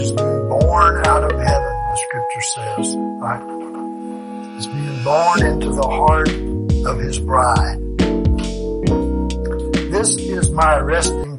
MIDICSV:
0, 0, Header, 1, 6, 480
1, 0, Start_track
1, 0, Key_signature, 5, "minor"
1, 0, Tempo, 869565
1, 1058, Time_signature, 4, 2, 24, 8
1, 6204, End_track
2, 0, Start_track
2, 0, Title_t, "Nylon-string guitar"
2, 0, Program_c, 0, 24
2, 6096, Note_on_c, 0, 70, 82
2, 6098, Note_on_c, 0, 66, 65
2, 6204, Note_off_c, 0, 66, 0
2, 6204, Note_off_c, 0, 70, 0
2, 6204, End_track
3, 0, Start_track
3, 0, Title_t, "FM electric piano"
3, 0, Program_c, 1, 5
3, 0, Control_c, 1, 64, 127
3, 0, Note_on_c, 1, 58, 54
3, 0, Note_on_c, 1, 59, 52
3, 0, Note_on_c, 1, 61, 62
3, 0, Note_on_c, 1, 63, 52
3, 0, Note_on_c, 1, 65, 74
3, 0, Note_on_c, 1, 70, 83
3, 0, Note_on_c, 1, 73, 87
3, 79, Note_off_c, 1, 65, 0
3, 95, Note_on_c, 1, 75, 104
3, 104, Note_on_c, 1, 68, 75
3, 111, Note_off_c, 1, 73, 0
3, 559, Note_off_c, 1, 68, 0
3, 566, Note_off_c, 1, 75, 0
3, 572, Note_on_c, 1, 75, 97
3, 584, Note_on_c, 1, 68, 76
3, 796, Note_off_c, 1, 58, 0
3, 797, Note_off_c, 1, 59, 0
3, 797, Note_off_c, 1, 63, 0
3, 804, Note_off_c, 1, 68, 0
3, 810, Note_on_c, 1, 80, 106
3, 822, Note_off_c, 1, 75, 0
3, 823, Note_on_c, 1, 71, 77
3, 825, Control_c, 1, 64, 0
3, 830, Note_off_c, 1, 61, 0
3, 830, Note_off_c, 1, 70, 0
3, 923, Control_c, 1, 64, 127
3, 1532, Note_on_c, 1, 56, 60
3, 1537, Note_on_c, 1, 59, 53
3, 1540, Note_on_c, 1, 64, 64
3, 2233, Note_off_c, 1, 56, 0
3, 2235, Note_off_c, 1, 59, 0
3, 2237, Note_off_c, 1, 64, 0
3, 2472, Note_off_c, 1, 80, 0
3, 2478, Note_off_c, 1, 71, 0
3, 2954, Note_on_c, 1, 56, 87
3, 2965, Note_on_c, 1, 59, 76
3, 2975, Note_on_c, 1, 63, 77
3, 2985, Control_c, 1, 64, 0
3, 2988, Note_on_c, 1, 66, 76
3, 2998, Note_on_c, 1, 70, 93
3, 3086, Control_c, 1, 64, 127
3, 4383, Note_off_c, 1, 56, 0
3, 4389, Note_off_c, 1, 59, 0
3, 4394, Note_off_c, 1, 63, 0
3, 4400, Note_off_c, 1, 66, 0
3, 4406, Note_off_c, 1, 70, 0
3, 4407, Note_on_c, 1, 54, 79
3, 4412, Note_on_c, 1, 58, 77
3, 4418, Note_on_c, 1, 62, 71
3, 4424, Control_c, 1, 64, 0
3, 4424, Note_on_c, 1, 64, 77
3, 4429, Note_on_c, 1, 69, 89
3, 4507, Control_c, 1, 64, 127
3, 4868, Note_off_c, 1, 54, 0
3, 4874, Note_on_c, 1, 54, 85
3, 4886, Note_on_c, 1, 59, 75
3, 4895, Note_off_c, 1, 58, 0
3, 4898, Note_off_c, 1, 62, 0
3, 4898, Note_on_c, 1, 61, 76
3, 4901, Note_off_c, 1, 64, 0
3, 4903, Note_off_c, 1, 69, 0
3, 4903, Control_c, 1, 64, 0
3, 4908, Note_on_c, 1, 63, 76
3, 4920, Note_on_c, 1, 70, 93
3, 4998, Control_c, 1, 64, 127
3, 6204, Note_off_c, 1, 54, 0
3, 6204, Note_off_c, 1, 59, 0
3, 6204, Note_off_c, 1, 61, 0
3, 6204, Note_off_c, 1, 63, 0
3, 6204, Note_off_c, 1, 70, 0
3, 6204, End_track
4, 0, Start_track
4, 0, Title_t, "808-style bass"
4, 0, Program_c, 2, 38
4, 0, Note_on_c, 2, 44, 99
4, 318, Note_off_c, 2, 44, 0
4, 337, Note_on_c, 2, 37, 98
4, 568, Note_off_c, 2, 37, 0
4, 578, Note_on_c, 2, 37, 102
4, 808, Note_off_c, 2, 37, 0
4, 816, Note_on_c, 2, 30, 95
4, 1047, Note_off_c, 2, 30, 0
4, 2977, Note_on_c, 2, 32, 119
4, 3341, Note_off_c, 2, 32, 0
4, 3356, Note_on_c, 2, 32, 109
4, 3597, Note_on_c, 2, 44, 96
4, 3605, Note_off_c, 2, 32, 0
4, 3693, Note_off_c, 2, 44, 0
4, 3696, Note_on_c, 2, 32, 105
4, 3938, Note_on_c, 2, 39, 97
4, 3947, Note_off_c, 2, 32, 0
4, 4166, Note_off_c, 2, 39, 0
4, 4175, Note_on_c, 2, 32, 97
4, 4407, Note_off_c, 2, 32, 0
4, 4416, Note_on_c, 2, 30, 105
4, 4550, Note_off_c, 2, 30, 0
4, 4555, Note_on_c, 2, 30, 110
4, 4883, Note_off_c, 2, 30, 0
4, 4897, Note_on_c, 2, 35, 105
4, 5514, Note_on_c, 2, 47, 99
4, 5523, Note_off_c, 2, 35, 0
4, 5615, Note_on_c, 2, 35, 95
4, 5623, Note_off_c, 2, 47, 0
4, 5748, Note_off_c, 2, 35, 0
4, 5755, Note_on_c, 2, 35, 102
4, 6204, Note_off_c, 2, 35, 0
4, 6204, End_track
5, 0, Start_track
5, 0, Title_t, "Reverse cymbal"
5, 0, Program_c, 3, 119
5, 2017, Note_on_c, 3, 60, 83
5, 2977, Note_off_c, 3, 60, 0
5, 6204, End_track
6, 0, Start_track
6, 0, Title_t, "Drums"
6, 99, Note_on_c, 9, 42, 70
6, 154, Note_off_c, 9, 42, 0
6, 337, Note_on_c, 9, 36, 89
6, 337, Note_on_c, 9, 42, 66
6, 392, Note_off_c, 9, 36, 0
6, 392, Note_off_c, 9, 42, 0
6, 576, Note_on_c, 9, 26, 112
6, 577, Note_on_c, 9, 42, 67
6, 632, Note_off_c, 9, 26, 0
6, 632, Note_off_c, 9, 42, 0
6, 717, Note_on_c, 9, 37, 108
6, 772, Note_off_c, 9, 37, 0
6, 817, Note_on_c, 9, 36, 106
6, 818, Note_on_c, 9, 42, 62
6, 872, Note_off_c, 9, 36, 0
6, 873, Note_off_c, 9, 42, 0
6, 2978, Note_on_c, 9, 36, 113
6, 2978, Note_on_c, 9, 42, 83
6, 3033, Note_off_c, 9, 36, 0
6, 3033, Note_off_c, 9, 42, 0
6, 3216, Note_on_c, 9, 42, 79
6, 3271, Note_off_c, 9, 42, 0
6, 3356, Note_on_c, 9, 36, 95
6, 3411, Note_off_c, 9, 36, 0
6, 3455, Note_on_c, 9, 42, 77
6, 3457, Note_on_c, 9, 38, 108
6, 3511, Note_off_c, 9, 42, 0
6, 3512, Note_off_c, 9, 38, 0
6, 3696, Note_on_c, 9, 36, 98
6, 3698, Note_on_c, 9, 46, 46
6, 3751, Note_off_c, 9, 36, 0
6, 3753, Note_off_c, 9, 46, 0
6, 3937, Note_on_c, 9, 42, 74
6, 3992, Note_off_c, 9, 42, 0
6, 4174, Note_on_c, 9, 42, 72
6, 4175, Note_on_c, 9, 36, 98
6, 4229, Note_off_c, 9, 42, 0
6, 4230, Note_off_c, 9, 36, 0
6, 4414, Note_on_c, 9, 38, 114
6, 4414, Note_on_c, 9, 42, 69
6, 4469, Note_off_c, 9, 38, 0
6, 4469, Note_off_c, 9, 42, 0
6, 4555, Note_on_c, 9, 36, 105
6, 4610, Note_off_c, 9, 36, 0
6, 4657, Note_on_c, 9, 46, 72
6, 4712, Note_off_c, 9, 46, 0
6, 4895, Note_on_c, 9, 42, 81
6, 4896, Note_on_c, 9, 36, 122
6, 4951, Note_off_c, 9, 36, 0
6, 4951, Note_off_c, 9, 42, 0
6, 5135, Note_on_c, 9, 42, 79
6, 5190, Note_off_c, 9, 42, 0
6, 5376, Note_on_c, 9, 42, 72
6, 5377, Note_on_c, 9, 38, 113
6, 5431, Note_off_c, 9, 42, 0
6, 5433, Note_off_c, 9, 38, 0
6, 5620, Note_on_c, 9, 46, 46
6, 5675, Note_off_c, 9, 46, 0
6, 5755, Note_on_c, 9, 36, 96
6, 5810, Note_off_c, 9, 36, 0
6, 5859, Note_on_c, 9, 42, 69
6, 5914, Note_off_c, 9, 42, 0
6, 6097, Note_on_c, 9, 42, 76
6, 6152, Note_off_c, 9, 42, 0
6, 6204, End_track
0, 0, End_of_file